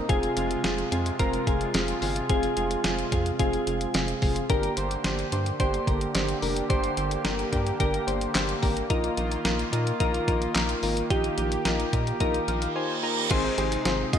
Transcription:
Already playing: C3
0.09 F1 G#3 C4 F4 G#4, kick, closed hi-hat
0.23 closed hi-hat
0.37 F1 C4 F4 G#4, closed hi-hat
0.51 closed hi-hat
0.64 F1 C4 F4 G#4, snare, closed hi-hat
0.78 closed hi-hat
0.92 F2 C4 F4 G#4, closed hi-hat
1.06 closed hi-hat
1.19 F1 C4 F4 A#4, kick, closed hi-hat
1.33 closed hi-hat
1.47 F1 C4 F4 G#4, kick, closed hi-hat
1.61 closed hi-hat
1.74 F1 C4 F4 G#4, snare, closed hi-hat
1.88 closed hi-hat
2.02 G1 C4 F4 G#4, open hi-hat
2.16 closed hi-hat
2.29 F1 C4 F4 G#4, kick, closed hi-hat
2.43 closed hi-hat
2.57 F1 C4 F4 G#4, closed hi-hat
2.71 closed hi-hat
2.84 F1 C4 F4 G#4, snare, closed hi-hat
2.99 closed hi-hat
3.12 F2 C4 F4 G#4, kick, closed hi-hat
3.26 closed hi-hat
3.39 F1 C4 F4 G#4, kick, closed hi-hat
3.53 closed hi-hat
3.67 F1 C4 F4 G#4, closed hi-hat
3.81 closed hi-hat
3.94 F1 C4 F4 G#4, snare, closed hi-hat
4.08 closed hi-hat
4.22 F1 C4 F4 G#4, kick, open hi-hat
4.36 closed hi-hat
4.50 G1 D3 A#3 D4 G4 A#4, kick, closed hi-hat
4.63 closed hi-hat
4.77 G1 D4 G4 C5, closed hi-hat
4.91 closed hi-hat
5.04 G1 D4 G4 C5, snare, closed hi-hat
5.19 closed hi-hat
5.32 G2 D4 G4 C5, closed hi-hat
5.46 closed hi-hat
5.60 G1 D4 G4 C5, kick, closed hi-hat
5.74 closed hi-hat
5.87 G1 D4 G4 A#4, kick, closed hi-hat
6.01 closed hi-hat
6.15 G1 D4 G4 C5, snare, closed hi-hat
6.29 closed hi-hat
6.42 F1 D4 G4 A#4, open hi-hat
6.56 closed hi-hat
6.70 G1 D4 G4 C5, kick, closed hi-hat
6.84 closed hi-hat
6.97 G1 D4 G4 C5, closed hi-hat
7.11 closed hi-hat
7.25 G1 D4 G4 A#4, snare, closed hi-hat
7.39 closed hi-hat
7.52 G2 D4 G4 A#4, kick, closed hi-hat
7.67 closed hi-hat
7.80 G1 D4 G4 A#4, kick, closed hi-hat
7.94 closed hi-hat
8.07 G1 D4 G4 C5, closed hi-hat
8.21 closed hi-hat
8.35 G1 D4 G4 C5, snare, clap, closed hi-hat
8.49 closed hi-hat
8.62 G#1 D4 G4 A#4, kick, open hi-hat
8.77 closed hi-hat
8.90 A#1 D#3 D#4 F4 A#4, kick, closed hi-hat
9.04 closed hi-hat
9.17 A#1 D#4 F4 A#4, closed hi-hat
9.31 closed hi-hat
9.45 A#1 D#4 F4 A#4, snare, closed hi-hat
9.59 closed hi-hat
9.72 A#2 D#4 F4 A#4, closed hi-hat
9.87 closed hi-hat
10.00 A#1 D#4 F4 A#4, kick, closed hi-hat
10.14 closed hi-hat
10.28 A#1 D#4 F4 A#4, kick, closed hi-hat
10.42 closed hi-hat
10.55 A#1 D#4 F4 A#4, snare, clap, closed hi-hat
10.69 closed hi-hat
10.83 G#1 D#4 F4 A#4, open hi-hat
10.97 closed hi-hat
11.10 A#1 D#4 F4 G4, kick, closed hi-hat
11.24 closed hi-hat
11.38 A#1 D#4 F4 G4, closed hi-hat
11.52 closed hi-hat
11.65 A#1 D#4 F4 A#4, snare, closed hi-hat
11.80 closed hi-hat
11.93 A#2 D#4 F4 A#4, kick, closed hi-hat
12.07 closed hi-hat
12.20 A#1 D#4 F4 A#4, kick, closed hi-hat, reverse cymbal
12.34 closed hi-hat
12.48 A#1 D#4 F4 A#4 F5, closed hi-hat
12.62 closed hi-hat
12.76 D#4 F4 C5 G#5
13.03 D#4 F4 A#4 A#5
13.31 G#1 C3 G#3 C4 D#4 F4 G#4 C5, kick, closed hi-hat, crash
13.44 D#4
13.58 G#1 C4 D#4 G4 G#4 C5, closed hi-hat
13.72 closed hi-hat
13.85 G#1 C4 D#4 F4 G#4 C5, snare, closed hi-hat
14.13 A#1 C4 D#4 F4 G#4 D#5, kick, closed hi-hat

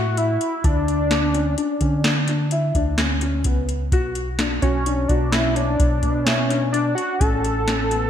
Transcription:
Already playing: A2 E4 F#4
0.17 E4, closed hi-hat
0.41 closed hi-hat
0.64 D2 D4, kick, closed hi-hat
0.88 closed hi-hat
1.11 D4, snare, closed hi-hat
1.34 C#4, closed hi-hat
1.58 D4, closed hi-hat
1.81 D3 C#4, kick, closed hi-hat
2.04 D4, snare, closed hi-hat
2.28 D4, snare, closed hi-hat
2.51 E4, closed hi-hat
2.75 D2 D4, kick, closed hi-hat
2.98 C#4, snare, closed hi-hat
3.21 C#4, closed hi-hat
3.44 C#2 B3, kick, closed hi-hat
3.69 closed hi-hat
3.92 B1 F#4, kick, closed hi-hat
4.15 closed hi-hat
4.39 D4, snare, closed hi-hat
4.62 B1 C#4 F#4, kick, closed hi-hat
4.86 D4, closed hi-hat
5.08 B1 D4 F#4, kick, closed hi-hat
5.32 C#4 E4, snare, closed hi-hat
5.55 D4 C#5, closed hi-hat
5.79 B1, kick, closed hi-hat
6.03 B2, kick, closed hi-hat
6.25 C#4 E4, snare, closed hi-hat
6.50 D4, snare, closed hi-hat
6.72 D4, closed hi-hat
6.95 F#4, closed hi-hat
7.19 A1 C#4 A4, kick, closed hi-hat
7.44 closed hi-hat
7.68 C#4, snare, closed hi-hat
7.91 B3, closed hi-hat

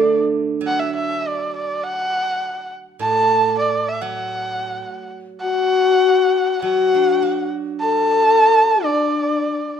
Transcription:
Already playing: D3 A3 D4 D5
0.61 F#3
0.67 F#5
0.79 E5
0.96 E5
1.27 D5
1.57 D5
1.84 F#5
2.99 A2 A5
3.59 D5
3.88 E5
4.01 F#3 F#5
5.41 F#4 F#5
6.62 F#3 F#4 F#5
6.94 D4
7.22 F#4
7.80 A4 A5
8.84 D4 D5

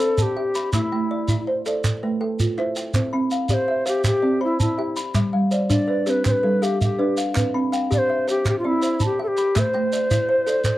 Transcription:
Already playing: C4 A4 D5
0.00 C5 B5
0.17 A4 A5, shekere
0.22 G4
0.36 G4 E5 G5
0.55 B5, clap, shekere
0.73 A3 E4, clap, shekere
0.92 A3 G5
1.11 D5
1.28 E4, clap, shekere
1.47 C5
1.66 A4 D5, clap, shekere
1.84 clap, shekere
2.03 A3 B4
2.21 A4 G5
2.40 F4, clap, shekere
2.58 E4 C5 E5, clap
2.76 G5, clap, shekere
2.94 C4 C5, clap, shekere
3.13 C4 B5
3.31 F5, shekere
3.49 G4 D5, shekere
3.54 C5
3.68 E5
3.86 G4 C5 F5, clap, shekere
4.04 G4, clap, shekere
4.22 C4 D5
4.41 E4 C5 B5
4.59 E4 A5, shekere
4.78 G4 E5 G5
4.96 B5, clap, shekere
5.14 G3 E5, clap, shekere
5.33 G3 F5
5.51 C5 D5, shekere
5.70 D4 D5, shekere
5.88 B4
6.06 C4 G4 B4, clap, shekere
6.25 C5, clap, shekere
6.31 B4
6.43 G3 A4
6.62 G4 F5, shekere
6.81 G4 E5, shekere
6.99 D4 B4 D5
7.17 F5, clap, shekere
7.35 C4 B4, clap, shekere
7.54 C4 B5
7.72 F5 G5, shekere
7.91 G4 D5, shekere
7.98 C5
8.10 E5
8.28 G4 C5, clap, shekere
8.45 G4, clap, shekere
8.59 F4
8.64 C4 E4 D5
8.82 C5 B5, shekere
9.00 A5, shekere
9.05 G4
9.19 G4 A4 E5 G5
9.28 G4
9.37 B5, clap, shekere
9.56 A3 C5 E5, clap, shekere
9.74 A3 G5, clap
9.92 D5 E5, shekere
10.11 E4, shekere
10.29 C5
10.47 A4 D5, clap, shekere
10.64 clap, shekere

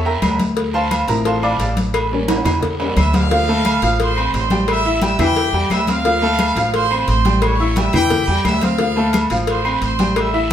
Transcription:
Already playing: E2
0.05 A#4 E5 G5 A#5, high conga, low agogo
0.22 D2, cowbell, high conga, low timbale, low agogo, short guiro, claves
0.39 cowbell, high conga, short guiro
0.57 cowbell, high conga, long guiro
0.74 C5 F5 A5 C6, high conga, low agogo
0.91 cowbell, high conga, low agogo, short guiro, claves
1.08 A1 F3 C4 E4 A#4 A#5, cowbell, high conga, short guiro
1.25 C5 F5 A5 C6, cowbell, high conga, low agogo, long guiro
1.42 D5 F5 A5 D6, high conga, low agogo, claves
1.59 A1, cowbell, high conga, low timbale, short guiro
1.77 cowbell, high conga, short guiro
1.94 cowbell, high conga, low agogo, long guiro, claves
2.11 G3 A#3 C#4, high conga
2.28 cowbell, high conga, high timbale, low agogo, short guiro
2.45 E2, cowbell, high conga, low conga, high timbale, low agogo, short guiro, claves
2.62 cowbell, high conga, low conga, long guiro
2.79 G3 A#3 C#4, high conga, low timbale, low agogo
2.96 D2 E5 E6, cowbell, high conga, low agogo, short guiro, claves
3.13 F5, cowbell, high conga, low timbale, short guiro
3.31 F3 F4 F5, cowbell, high conga, long guiro
3.48 A3 A4 A5, high conga, low agogo
3.65 cowbell, high conga, low agogo, short guiro, claves
3.82 A1 F3 F4 F5, cowbell, high conga, short guiro
3.99 C5 C6, cowbell, high conga, low agogo, long guiro
4.17 C4 C5 C6, high conga, low agogo, claves
4.33 A1 C5 C6, cowbell, high conga, low timbale, short guiro
4.50 G3 G4 G5, cowbell, high conga, short guiro
4.68 E5 E6, cowbell, high conga, low agogo, long guiro, claves
4.85 E4 E5 E6, high conga
5.02 G3 G4 E5 G5 E6, cowbell, high conga, low agogo, short guiro
5.19 E2 E3 E4 G4 E5 G5, cowbell, high conga, low conga, low agogo, short guiro, claves
5.36 cowbell, high conga, long guiro
5.53 E2 G3 G4 G5, high conga, low agogo
5.70 D2 E5 E6, cowbell, high conga, low timbale, low agogo, short guiro, claves
5.87 C4 C5 F5 C6, cowbell, high conga, short guiro
6.04 F3 F4 F5, cowbell, high conga, long guiro
6.22 A3 A4 A5, high conga, low agogo
6.39 cowbell, high conga, low agogo, short guiro, claves
6.56 A1 F3 F4 F5, cowbell, high conga, short guiro
6.73 C5 C6, cowbell, high conga, low agogo, long guiro
6.91 C4 C5 C6, high conga, low agogo, claves
7.08 A1 C5 C6, cowbell, high conga, short guiro
7.25 G3 G4 G5, cowbell, high conga, short guiro
7.42 C#5 C#6, cowbell, high conga, low agogo, long guiro, claves
7.60 E4 E5 E6, high conga
7.76 G3 G4 E5 G5 E6, cowbell, high conga, low agogo, short guiro
7.93 E2 E3 E4 G4 E5 G5, cowbell, high conga, low conga, low agogo, short guiro, claves
8.10 cowbell, high conga, low conga, long guiro
8.27 E2 G3 G4 G5, high conga, low agogo
8.45 D2 E5 E6, cowbell, high conga, low timbale, low agogo, short guiro, claves
8.61 C4 C5 F5 C6, cowbell, high conga, short guiro
8.78 F3 F4 F5, cowbell, high conga, long guiro
8.96 A3 A4 A5, high conga, low agogo
9.13 cowbell, high conga, low agogo, short guiro, claves
9.30 A1 F3 F4 F5, cowbell, high conga, short guiro
9.47 C5 C6, cowbell, high conga, low agogo, long guiro
9.65 C4 C5 C6, high conga, low agogo, claves
9.81 A1 C5 C6, cowbell, high conga, short guiro
9.99 G3 G4 G5, cowbell, high conga, short guiro
10.16 E5 E6, cowbell, low agogo, long guiro, claves
10.33 E4 E5 E6, high conga

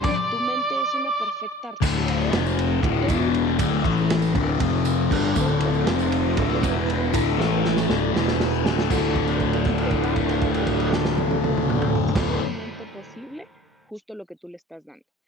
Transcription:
0.04 D5, kick, crash
1.81 D1 D2 A2 D3, kick, crash, tambourine
2.08 ride
2.21 tambourine
2.31 F1 F2 C3 F3, snare, ride
2.46 tambourine
2.59 ride
2.82 D1 D2 A2 D3, kick, ride
3.08 E1 E2 B2 E3, kick, ride, tambourine
3.34 ride
3.58 D1 D2 A2 D3, kick, ride, tambourine
3.83 A1 A2 E3 A3, kick, ride
3.97 tambourine
4.10 snare, ride
4.22 tambourine
4.34 D1 D2 A2 D3, kick, ride
4.59 F1 F2 C3 F3, kick, ride
4.85 ride, tambourine
5.11 G1 G2 D3 G3, kick, crash
5.36 D1 D2 A2 D3 A3 D4 F4 A4, kick, tambourine
5.61 ride
5.74 tambourine
5.86 F1 F2 C3 F3 C4 C5, snare, ride
5.99 tambourine
6.12 ride
6.37 D1 D2 A2 D3 A3 D4 A4, kick, ride
6.61 E1 E2 B2 E3 B3 E4 B4, kick, ride, tambourine
6.90 ride
7.11 D1 D2 A2 D3 A3 D4 F4 A4, kick, ride, tambourine
7.36 A1 A2 E3 A3 E4
7.40 snare
7.65 snare
7.77 snare, tambourine
7.86 D1 D2 A2 D3 D4 F4, snare
8.11 E1 E2 B2 E3 B3 E4 B4
8.16 snare
8.28 snare, tambourine
8.40 snare
8.53 tambourine
8.64 D1 D2 A2 D3 A3 D4 F4 A4, snare
8.78 snare
8.90 D1 D2 A2 A3 D4 F4 A4, kick, crash, tambourine
8.94 D3
9.16 kick, crash
9.28 crash
9.40 kick, crash
9.53 crash
9.65 kick, crash
9.78 crash
9.91 kick, crash
10.03 crash
10.16 kick, crash
10.29 crash
10.41 kick, crash
10.54 crash
10.67 kick, crash
10.80 crash
10.93 snare
11.05 snare
11.18 high tom
11.31 high tom
11.44 mid tom
11.57 mid tom
11.70 mid tom
11.82 mid tom
11.95 floor tom
12.09 floor tom
12.14 D1 D2 A2 A3 D4 F4 A4, kick, snare, crash
12.18 D3

